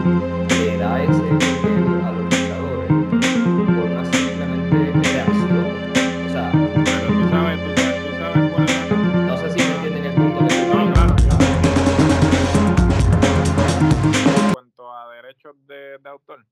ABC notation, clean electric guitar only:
X:1
M:4/4
L:1/16
Q:"Swing 16ths" 1/4=132
K:Fdor
V:1 name="Clean electric guitar" clef=bass
F, z3 C z4 E, z E, C z A, F, | F, z3 C z4 E, z B, C B, F, A, | F, z3 C z4 E, z E, C z A, F, | F, z3 C z4 E, z E, C z A, F, |
F, z3 C z4 E, z E, C z A, F, | F, z3 C z4 E, z E, C z A, F, | F, z3 C z4 E, z E, C z A, F, | F, z3 C z4 E, z E, C z A, F, |]